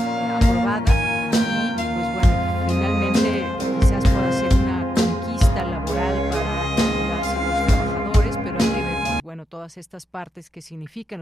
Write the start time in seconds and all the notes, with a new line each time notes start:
Already playing: A#2 F3 A#3 C#4 F4 F5 A#5
0.40 A#2 F3 A#3 C#4 F5, kick, closed hi-hat
0.45 F4
0.87 D#3 F4 G#5, kick, closed hi-hat
1.32 A#3 G5, snare, closed hi-hat, tambourine
1.77 D#2 F4 F5, closed hi-hat
2.21 F2 C3 F3 G#3 C5 G#5 C6, kick, closed hi-hat
2.25 C4 F4
2.69 C4 D#5, closed hi-hat
3.14 G#4 C5, snare, closed hi-hat, tambourine
3.59 C2 C4 A#4, closed hi-hat
3.82 kick
4.04 F2 C3 F3 G#3 C4 F4 C5, kick, closed hi-hat
4.51 F2 C4, kick, closed hi-hat
4.96 G#4, snare, closed hi-hat, tambourine
5.41 C#2 C#3 F3 G#3 F4 F5, kick, closed hi-hat
5.87 G#3 C#5, closed hi-hat
6.32 G#4 D#5, closed hi-hat
6.77 F3 G#3 C4 F4, snare, closed hi-hat, tambourine
7.22 C#2 G#3 C4 F4 F5, closed hi-hat
7.67 C#3 F3 G#3 C4, kick, closed hi-hat
7.72 F4
8.14 C#2 G#4, kick, closed hi-hat
8.59 G#3 G#5, snare, closed hi-hat, tambourine
9.05 D#2 C#3, closed hi-hat